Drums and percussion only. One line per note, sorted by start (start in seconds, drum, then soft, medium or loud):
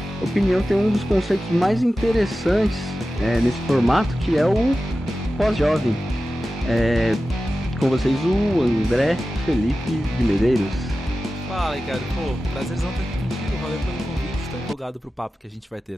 0.26 snare loud
0.26 open hi-hat medium
0.43 kick loud
0.60 kick loud
0.60 open hi-hat medium
0.94 snare loud
0.94 open hi-hat medium
1.11 kick loud
1.28 open hi-hat medium
1.62 snare loud
1.62 open hi-hat medium
1.97 kick loud
1.97 open hi-hat medium
2.14 kick medium
2.31 snare loud
2.31 open hi-hat medium
2.49 kick loud
2.66 kick loud
2.66 open hi-hat medium
3.00 snare loud
3.00 open hi-hat medium
3.18 kick loud
3.35 kick loud
3.35 crash loud
3.35 crash medium
3.52 crash medium
3.69 snare loud
3.69 crash medium
3.87 kick loud
3.87 crash medium
4.05 kick loud
4.05 crash medium
4.21 kick loud
4.21 crash medium
4.38 snare loud
4.38 crash loud
4.56 kick loud
4.56 crash medium
4.73 kick loud
4.73 crash medium
4.91 kick medium
4.91 crash medium
5.08 snare loud
5.08 crash loud
5.25 kick loud
5.25 crash medium
5.42 kick loud
5.42 crash medium
5.59 kick loud
5.59 crash medium
5.76 snare loud
5.76 crash medium
5.93 crash medium
6.10 kick loud
6.10 crash medium
6.26 crash medium
6.44 snare loud
6.44 crash medium
6.61 kick loud
6.61 crash medium
6.78 kick loud
6.78 crash medium
6.95 kick loud
6.95 crash medium
7.13 snare loud
7.13 crash medium
7.30 kick loud
7.30 crash medium
7.47 kick loud
7.47 crash loud
7.64 kick medium
7.64 crash medium
7.81 snare loud
7.81 crash loud
7.98 kick loud
7.98 crash loud
8.16 snare medium
8.33 kick loud
8.51 mid tom medium
8.67 floor tom loud
8.84 kick loud
8.84 crash loud
8.84 crash medium
9.01 crash medium
9.19 snare loud
9.19 crash medium
9.36 kick loud
9.36 crash medium
9.53 kick medium
9.53 crash medium
9.70 kick loud
9.70 crash medium
9.87 snare loud
9.87 crash loud
10.04 kick loud
10.04 crash medium
10.21 kick loud
10.21 crash loud
10.38 kick medium
10.38 crash medium
10.56 snare loud
10.56 crash medium
10.73 kick loud
10.73 crash medium
10.90 kick loud
10.90 crash medium
11.06 kick loud
11.06 crash medium
11.24 snare loud
11.24 crash medium
11.42 crash medium
11.59 kick loud
11.59 crash medium
11.77 crash medium
11.94 snare loud
11.94 crash medium
12.10 kick loud
12.10 crash medium
12.28 kick medium
12.28 crash medium
12.45 kick loud
12.45 crash medium
12.61 snare loud
12.61 crash loud
12.79 kick loud
12.79 crash medium
12.96 kick loud
12.96 crash medium
13.14 kick medium
13.14 crash medium
13.31 snare loud
13.31 crash loud
13.48 kick loud
13.48 crash medium
13.66 crash loud
13.82 kick loud
13.82 crash medium
13.99 snare loud
13.99 crash medium
14.17 kick loud
14.17 crash medium
14.34 kick loud
14.34 crash medium
14.51 crash medium
14.69 snare loud
14.69 crash medium